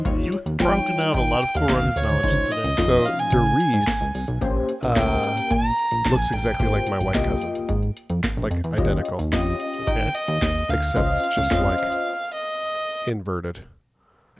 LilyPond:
<<
  \new Staff \with { instrumentName = "Fiddle" } { \time 4/4 \key ees \mixolydian \tempo 4 = 110 r4 g''4 g''8. f''8. des''8~ | des''8 ees''4 f''16 aes''4.~ aes''16 r8 | r4 g''4 bes''4 aes''8 g''8~ | g''4. r2 r8 |
r4 ees''4 g''8 ees''4 f''8~ | f''2~ f''8 ees''4. | }
  \new Staff \with { instrumentName = "Analog polysynth" } { \time 4/4 \key ees \mixolydian << { c''16 r2. r8. | r1 | r1 | r1 |
r1 | r1 | } \\ { <g ees' f' des''>8 r8 <g ees' f' des''>4 r2 | <f des' ees' c''>8 r8 <f des' ees' f'>4 r2 | <bes des' g' c''>8 r8 <bes des' g' bes'>4 r2 | <bes f' g' c''>8 r8 <bes f' g' ees''>4 r2 |
<des' f' g' ees''>8 r8 <des' f' g' ees''>4 r2 | <des' f' c'' ees''>8 r8 <des' f' c'' ees''>4 r2 | } >> }
  \new Staff \with { instrumentName = "Analog synth bass" } { \clef bass \time 4/4 \key ees \mixolydian ees,8 r16 ees,16 f,8 r8 ees8 r16 ees,16 ees,8 d,8 | des,8 r16 des,16 f,8 r8 des8 r16 aes,16 r16 des,16 c,16 ces,16 | bes,,8 r16 bes,,16 des,8 r8 bes,8 r16 bes,,16 bes,,8 a,,8 | aes,,8 r16 aes,,16 c,8 r8 aes,8 r16 f,16 r16 bes,,16 f,16 e,16 |
ees,8 r16 ees,16 f,8 r8 ees8 r16 ees,16 ees,8 d,8 | des,8 r16 des,16 f,8 r2 r8 | }
  \new DrumStaff \with { instrumentName = "Drums" } \drummode { \time 4/4 <hh bd>8 hh16 hh16 <hc hh bd sn>8 hh16 hh16 <hh bd>16 hh16 hh16 hh16 <hc hh bd sn>16 hh16 hh16 hh16 | <hh bd>8 hh16 hh16 <hc hh bd sn>16 hh16 hh16 hh16 <hh bd>16 hh16 hh16 hh16 <hc hh bd sn>16 hh16 hho16 hh16 | <hh bd>8 hh16 hh16 <hc hh bd sn>8 hh16 hh16 <hh bd>16 hh16 hh16 hh16 <hc hh bd sn>16 hh16 hh16 hh16 | <hh bd>8 hh16 hh16 <hc hh bd sn>8 hh16 hh16 <hh bd>16 hh16 hh16 hh16 <hc hh bd sn>16 hh16 hh16 hh16 |
<hh bd>8 hh16 hh16 <hc hh bd sn>8 hh16 hh16 <hh bd>16 hh16 hh16 hh16 <hc hh bd sn>16 hh16 hh16 hh16 | <hh bd>8 hh16 hh16 <hc hh bd sn>16 hh16 hh16 hh16 r4 r4 | }
>>